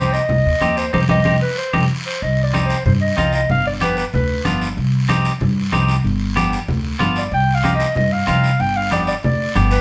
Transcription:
0.00 0.17 C2 medium
0.00 0.20 C4 medium
0.00 0.20 D#4 medium
0.00 0.20 G4 medium
0.00 0.14 C5 medium
0.13 0.79 D#5 loud
0.13 short guiro medium
0.29 0.42 C2 medium
0.29 low conga medium
0.29 long guiro medium
0.46 0.52 D#2 medium
0.61 0.87 D#2 medium
0.61 0.84 C4 medium
0.61 0.84 D#4 medium
0.61 0.84 G4 medium
0.61 high conga medium
0.61 short guiro medium
0.77 0.93 C5 medium
0.77 short guiro medium
0.93 1.06 C2 medium
0.93 1.04 C4 medium
0.93 1.04 D#4 medium
0.93 1.04 G4 medium
0.93 1.01 C5 medium
0.93 high conga medium
0.93 long guiro medium
1.09 1.22 C2 medium
1.09 1.20 C4 medium
1.09 1.20 D#4 medium
1.09 1.20 G4 medium
1.09 1.40 D#5 medium
1.09 high conga loud
1.09 long guiro medium
1.25 1.38 C2 medium
1.25 1.36 C4 loud
1.25 1.36 D#4 medium
1.25 1.36 G4 medium
1.25 high conga medium
1.25 long guiro loud
1.42 1.57 B4 medium
1.58 1.88 C5 medium
1.73 1.86 C2 medium
1.73 1.84 C4 medium
1.73 1.84 D#4 medium
1.73 1.84 G4 loud
1.73 high conga medium
1.73 long guiro loud
2.06 2.24 C5 medium
2.22 2.73 C2 medium
2.22 2.43 D#5 medium
2.22 long guiro medium
2.43 2.63 D5 medium
2.54 2.76 C4 medium
2.54 2.76 D#4 medium
2.54 2.76 G4 medium
2.54 high conga medium
2.54 short guiro medium
2.66 2.85 C5 medium
2.70 short guiro medium
2.85 3.11 G2 medium
2.85 2.93 C5 medium
2.85 low conga medium
2.85 long guiro medium
3.01 3.16 D#5 medium
3.17 3.43 C2 medium
3.17 3.40 C4 medium
3.17 3.40 D#4 medium
3.17 3.40 F4 medium
3.17 3.33 D#5 medium
3.17 high conga medium
3.17 short guiro medium
3.33 3.49 D#5 medium
3.33 short guiro medium
3.49 4.01 G1 medium
3.49 3.65 F5 loud
3.49 low conga medium
3.49 long guiro medium
3.67 3.74 D5 loud
3.81 4.04 B3 medium
3.81 4.04 D4 medium
3.81 4.04 G4 medium
3.81 3.97 B4 medium
3.81 high conga medium
3.81 short guiro medium
3.97 4.05 B4 medium
3.97 short guiro medium
4.13 4.39 D2 medium
4.13 4.43 B4 medium
4.13 low conga medium
4.13 long guiro medium
4.45 4.71 G1 medium
4.45 4.67 B3 medium
4.45 4.68 D4 medium
4.45 4.68 F4 medium
4.45 high conga medium
4.45 short guiro medium
4.62 short guiro medium
4.77 5.28 C2 medium
4.77 long guiro medium
5.09 5.31 C4 medium
5.09 5.31 D#4 medium
5.09 5.32 G4 loud
5.09 high conga medium
5.09 short guiro medium
5.25 short guiro medium
5.40 5.67 G2 medium
5.40 low conga medium
5.40 long guiro medium
5.72 5.98 C2 medium
5.72 5.95 C4 medium
5.72 5.95 D#4 medium
5.72 5.95 G4 medium
5.72 high conga medium
5.72 short guiro medium
5.89 short guiro medium
6.04 6.55 G1 medium
6.04 long guiro medium
6.36 6.59 B3 medium
6.36 6.59 D4 medium
6.36 6.59 G4 loud
6.36 high conga medium
6.36 short guiro medium
6.53 short guiro medium
6.68 6.94 D2 medium
6.68 low conga medium
6.68 long guiro medium
6.99 7.26 G1 medium
6.99 7.22 B3 medium
6.99 7.22 D4 medium
6.99 7.23 F4 medium
6.99 high conga medium
6.99 short guiro medium
7.16 7.32 D5 medium
7.16 short guiro medium
7.32 7.83 C2 medium
7.32 7.56 G5 loud
7.32 long guiro medium
7.54 7.74 F5 loud
7.63 7.86 C4 medium
7.63 7.86 D#4 medium
7.63 7.87 G4 medium
7.63 high conga medium
7.63 short guiro medium
7.75 7.95 D#5 medium
7.80 short guiro medium
7.95 8.21 G2 medium
7.95 8.14 D#5 medium
7.95 low conga medium
7.95 long guiro medium
8.12 8.28 F5 medium
8.27 8.53 C2 medium
8.27 8.50 C4 medium
8.27 8.50 D#4 medium
8.27 8.50 F4 medium
8.27 8.62 F5 loud
8.27 high conga medium
8.27 short guiro medium
8.44 short guiro medium
8.60 9.11 G1 loud
8.60 8.78 G5 loud
8.60 long guiro medium
8.76 8.92 F5 medium
8.91 9.14 B3 medium
8.91 9.14 D4 medium
8.91 9.14 G4 medium
8.91 9.00 D5 medium
8.91 high conga medium
8.91 short guiro medium
9.07 9.15 D5 medium
9.07 short guiro medium
9.23 9.49 D2 medium
9.23 9.54 D5 medium
9.23 low conga medium
9.23 long guiro medium
9.55 9.81 G1 medium
9.55 9.78 B3 medium
9.55 9.78 D4 medium
9.55 9.78 G4 medium
9.55 high conga medium
9.55 short guiro medium
9.71 9.81 B4 medium
9.71 short guiro medium

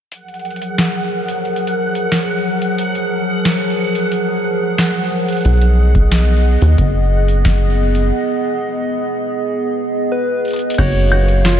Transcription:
0.12 5.41 F3 medium
0.12 5.41 F#3 medium
0.12 10.74 G#4 medium
0.12 5.41 A#4 medium
0.12 8.12 F#5 medium
0.12 closed hi-hat medium
0.28 closed hi-hat soft
0.34 closed hi-hat soft
0.39 closed hi-hat soft
0.45 closed hi-hat soft
0.50 closed hi-hat soft
0.56 closed hi-hat soft
0.62 closed hi-hat soft
0.78 snare loud
0.78 closed hi-hat medium
1.28 closed hi-hat medium
1.45 closed hi-hat soft
1.56 closed hi-hat soft
1.67 closed hi-hat soft
1.95 closed hi-hat soft
2.12 snare loud
2.12 closed hi-hat medium
2.62 closed hi-hat soft
2.78 closed hi-hat medium
2.95 closed hi-hat soft
3.45 snare loud
3.45 closed hi-hat medium
3.95 closed hi-hat medium
4.12 closed hi-hat medium
4.78 snare loud
5.28 closed hi-hat soft
5.33 closed hi-hat soft
5.37 closed hi-hat soft
5.41 closed hi-hat soft
5.45 6.57 B1 loud
5.45 10.74 B3 medium
5.45 10.74 D#5 medium
5.45 closed hi-hat medium
5.49 closed hi-hat soft
5.53 closed hi-hat soft
5.57 closed hi-hat soft
5.62 closed hi-hat soft
5.95 kick loud
5.95 closed hi-hat medium
6.12 snare loud
6.12 closed hi-hat medium
6.62 6.76 D#2 loud
6.62 closed hi-hat medium
6.78 8.12 F#1 medium
6.78 kick loud
6.78 closed hi-hat medium
7.28 closed hi-hat soft
7.45 kick loud
7.45 snare loud
7.45 closed hi-hat medium
7.95 closed hi-hat medium
10.12 10.80 B4 medium
10.45 closed hi-hat soft
10.48 closed hi-hat soft
10.51 closed hi-hat soft
10.53 closed hi-hat medium
10.56 closed hi-hat soft
10.59 closed hi-hat soft
10.70 closed hi-hat medium
10.74 closed hi-hat medium
10.78 11.60 F#1 loud
10.78 11.60 F#3 medium
10.78 11.11 F#4 medium
10.78 11.60 G#4 medium
10.78 11.60 A#4 medium
10.78 11.60 C#5 loud
10.78 11.60 F5 medium
10.78 kick loud
10.78 closed hi-hat medium
10.78 crash medium
10.78 high woodblock medium
10.83 closed hi-hat soft
10.87 closed hi-hat soft
10.91 closed hi-hat soft
10.95 closed hi-hat soft
10.99 closed hi-hat soft
11.12 11.51 F#4 medium
11.12 high woodblock medium
11.28 closed hi-hat soft
11.45 11.60 F4 medium
11.45 snare loud
11.45 closed hi-hat medium

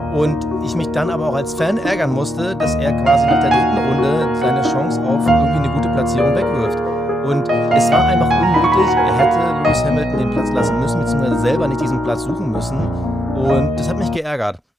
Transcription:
0.00 2.57 D#2 medium
0.00 0.15 A#2 soft
0.00 0.42 A#3 soft
0.00 2.09 D#5 medium
0.26 0.68 D#4 soft
0.51 0.94 F#4 soft
0.79 1.21 A#4 soft
1.05 1.47 F#4 soft
1.32 1.74 A#4 soft
1.58 2.00 F#4 soft
1.85 2.27 D#4 soft
2.11 2.52 A#2 soft
2.37 2.62 A#3 soft
2.60 5.24 D#2 medium
2.60 3.08 D#5 medium
2.85 3.22 A#2 soft
3.06 3.45 A#3 medium
3.06 3.30 F5 loud
3.28 3.67 D#4 medium
3.28 3.52 F#5 medium
3.51 3.90 F#4 soft
3.51 4.41 G#5 loud
3.77 4.12 A#4 medium
3.98 4.33 F#4 medium
4.21 4.56 A#4 medium
4.42 4.78 F#4 soft
4.42 5.30 F#5 medium
4.65 5.00 D#4 medium
4.87 5.22 A#2 soft
5.08 5.30 A#3 medium
5.26 7.87 D#2 medium
5.26 6.18 F5 loud
5.54 5.89 A#2 soft
5.77 6.11 A#3 medium
5.98 6.33 F4 medium
6.18 6.55 G#4 medium
6.18 7.49 D5 medium
6.42 6.77 A#4 medium
6.65 6.99 G#4 medium
6.86 7.21 A#4 medium
7.09 7.43 G#4 medium
7.31 7.64 F4 medium
7.49 7.85 A#2 medium
7.49 7.71 D#5 medium
7.71 7.94 A#3 medium
7.71 7.93 F5 loud
7.92 9.63 D#2 medium
7.92 8.31 F#5 loud
8.15 8.49 A#2 medium
8.31 8.46 G#5 medium
8.37 8.70 A#3 medium
8.43 8.56 A#5 medium
8.54 8.91 D#4 medium
8.54 8.65 B5 medium
8.64 8.73 C#6 medium
8.72 8.81 B5 medium
8.78 9.13 F#4 medium
8.78 8.89 A#5 medium
8.88 8.99 F#5 medium
8.97 9.35 A#4 medium
8.97 9.09 G#5 medium
9.08 9.21 F#5 medium
9.19 9.57 F#4 medium
9.19 9.65 F5 medium
9.44 9.67 A#4 soft
9.65 10.58 B1 medium
9.65 10.60 D#5 loud
9.90 10.28 B2 medium
10.14 10.51 G#3 soft
10.36 10.60 D#4 medium
10.57 12.50 A#1 medium
10.57 13.02 A#4 medium
10.85 11.23 A#2 soft
11.07 11.46 A#3 soft
11.31 11.71 D#4 soft
11.56 11.95 F#4 soft
11.81 12.20 D#4 soft
12.05 12.44 F#4 soft
12.29 12.54 D#4 soft
12.55 13.49 A#1 medium
12.79 13.18 F2 soft
13.04 13.43 A#3 soft
13.28 13.52 D4 soft
13.45 13.52 F5 medium
13.50 14.17 D#2 medium
13.50 14.17 D#5 medium
13.76 14.17 A#2 soft
14.01 14.17 A#3 soft

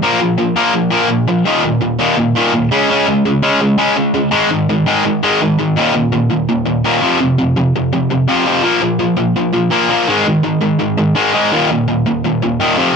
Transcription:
0.02 0.19 A#2 loud
0.02 0.19 F3 loud
0.02 0.19 A#3 loud
0.20 0.36 A#2 medium
0.20 0.36 F3 loud
0.38 0.54 A#2 medium
0.38 0.54 F3 medium
0.56 0.72 A#2 medium
0.56 0.72 F3 loud
0.56 0.73 A#3 loud
0.73 0.89 A#2 medium
0.73 0.89 F3 medium
0.90 1.07 A#2 medium
0.90 1.07 F3 medium
0.90 1.08 A#3 medium
1.08 1.25 A#2 medium
1.08 1.25 F3 medium
1.28 1.43 A#2 medium
1.28 1.44 F3 medium
1.45 1.62 D#2 loud
1.45 1.62 A#2 loud
1.45 1.63 D#3 loud
1.64 1.80 D#2 medium
1.64 1.80 A#2 medium
1.81 1.97 D#2 medium
1.81 1.97 A#2 medium
1.99 2.16 D#2 loud
1.99 2.16 A#2 loud
1.99 2.16 D#3 medium
2.18 2.34 D#2 medium
2.18 2.34 A#2 medium
2.36 2.52 D#2 medium
2.36 2.52 A#2 medium
2.36 2.53 D#3 loud
2.54 2.69 D#2 medium
2.54 2.70 A#2 medium
2.72 2.88 C#3 medium
2.72 2.88 G#3 medium
2.72 2.88 C#4 loud
2.89 3.06 C#3 loud
2.89 3.06 G#3 loud
2.89 3.07 C#4 loud
3.07 3.23 C#3 medium
3.07 3.23 G#3 medium
3.25 3.41 C#3 medium
3.25 3.41 G#3 medium
3.43 3.59 C#3 medium
3.43 3.59 G#3 loud
3.43 3.60 C#4 medium
3.61 3.77 C#3 medium
3.61 3.77 G#3 medium
3.78 3.95 C#3 medium
3.78 3.95 G#3 medium
3.78 3.96 C#4 medium
3.96 4.12 C#3 medium
3.96 4.12 G#3 medium
4.14 4.30 C#3 medium
4.14 4.30 G#3 medium
4.31 4.48 G#2 loud
4.31 4.49 D#3 loud
4.31 4.49 G#3 loud
4.51 4.67 G#2 medium
4.51 4.67 D#3 medium
4.69 4.85 G#2 medium
4.69 4.85 D#3 medium
4.86 5.03 G#2 medium
4.86 5.03 D#3 medium
4.86 5.03 G#3 loud
5.05 5.21 G#2 medium
5.05 5.21 D#3 medium
5.23 5.39 G#2 medium
5.23 5.39 D#3 medium
5.23 5.40 G#3 medium
5.42 5.57 G#2 medium
5.42 5.57 D#3 medium
5.59 5.74 G#2 medium
5.59 5.74 D#3 medium
5.76 5.93 D#2 loud
5.76 5.93 A#2 loud
5.76 5.93 D#3 loud
5.94 6.10 D#2 medium
5.94 6.10 A#2 medium
6.12 6.28 D#2 medium
6.12 6.28 A#2 medium
6.30 6.46 D#2 medium
6.30 6.46 A#2 medium
6.49 6.64 D#2 medium
6.49 6.64 A#2 medium
6.66 6.82 D#2 medium
6.66 6.82 A#2 medium
6.84 7.01 D#2 medium
6.84 7.01 A#2 loud
6.84 7.01 D#3 medium
7.02 7.18 F2 medium
7.02 7.19 C3 medium
7.02 7.19 F3 medium
7.20 7.36 F2 medium
7.20 7.36 C3 medium
7.38 7.54 F2 medium
7.38 7.54 C3 loud
7.56 7.72 F2 medium
7.56 7.72 C3 medium
7.76 7.91 F2 medium
7.76 7.91 C3 medium
7.93 8.08 F2 medium
7.93 8.08 C3 medium
8.10 8.26 F2 medium
8.10 8.26 C3 medium
8.28 8.45 F2 loud
8.28 8.45 C3 loud
8.28 8.45 F3 loud
8.46 8.63 F2 loud
8.46 8.63 C3 loud
8.46 8.63 F3 loud
8.63 8.80 A#2 loud
8.63 8.81 F3 loud
8.63 8.81 A#3 loud
8.82 8.98 A#2 medium
8.82 8.98 F3 loud
8.99 9.16 A#2 medium
8.99 9.16 F3 loud
9.17 9.33 A#2 medium
9.17 9.34 F3 medium
9.36 9.52 A#2 medium
9.36 9.52 F3 medium
9.53 9.70 A#2 medium
9.53 9.70 F3 medium
9.71 9.88 A#2 loud
9.71 9.88 F3 loud
9.71 9.89 A#3 loud
9.90 10.07 A#2 medium
9.90 10.06 F3 loud
9.90 10.07 A#3 loud
10.08 10.24 G#2 loud
10.08 10.25 D#3 loud
10.08 10.25 G#3 loud
10.26 10.42 G#2 medium
10.26 10.42 D#3 medium
10.43 10.60 G#2 medium
10.43 10.60 D#3 medium
10.61 10.78 G#2 medium
10.61 10.78 D#3 medium
10.79 10.96 G#2 medium
10.79 10.96 D#3 medium
10.98 11.14 G#2 medium
10.98 11.14 D#3 medium
11.15 11.32 G#2 medium
11.15 11.33 D#3 loud
11.15 11.33 G#3 loud
11.33 11.50 G#2 loud
11.33 11.51 D#3 medium
11.33 11.51 G#3 loud
11.52 11.69 D#2 loud
11.52 11.69 A#2 loud
11.52 11.69 D#3 loud
11.70 11.86 D#2 medium
11.70 11.87 A#2 medium
11.88 12.04 D#2 medium
11.88 12.04 A#2 medium
12.06 12.22 D#2 medium
12.06 12.22 A#2 medium
12.24 12.40 D#2 medium
12.24 12.40 A#2 medium
12.42 12.58 D#2 medium
12.42 12.58 A#2 medium
12.60 12.77 D#2 medium
12.60 12.77 A#2 loud
12.60 12.77 D#3 loud
12.78 12.94 F2 loud
12.78 12.94 C3 loud
12.78 12.95 F3 medium

